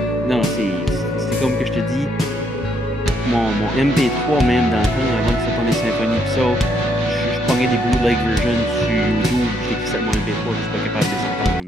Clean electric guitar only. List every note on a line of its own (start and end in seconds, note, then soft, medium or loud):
0.00 1.31 F#3 medium
0.00 0.44 B3 medium
0.00 0.87 D4 medium
0.44 1.79 B3 soft
0.88 1.41 D4 medium
1.32 3.08 E3 medium
1.76 2.64 C#4 medium
2.20 3.31 B3 medium
2.65 3.34 C#4 medium
3.09 4.84 E3 medium
3.31 3.75 B3 medium
3.53 4.40 C#4 medium
3.75 4.18 B3 medium
3.97 5.73 F#4 medium
4.19 4.62 B3 medium
4.41 5.29 C#4 medium
4.63 5.06 B3 medium
4.85 6.61 E3 medium
5.07 5.51 B3 medium
5.51 5.95 B3 medium
5.73 7.49 F#4 medium
5.95 6.39 B3 medium
6.17 6.70 C#4 medium
6.39 6.83 B3 medium
6.61 8.37 F#3 medium
6.84 7.27 B3 medium
7.06 7.92 D4 medium
7.28 7.72 B3 medium
7.50 9.25 A4 medium
7.72 8.15 B3 medium
7.93 8.80 D4 medium
8.15 8.59 B3 medium
8.37 10.13 F#3 medium
8.59 9.03 B3 medium
8.81 9.68 D4 medium
9.03 9.47 B3 medium
9.25 11.01 A4 medium
9.47 9.91 B3 medium
9.69 10.22 D4 medium
9.91 10.35 B3 medium
10.14 11.60 F#3 medium
10.35 10.77 C#4 medium
10.57 11.44 E4 medium
10.79 11.22 C#4 medium
11.01 11.60 B4 medium
11.23 11.60 C#4 medium
11.46 11.60 E4 medium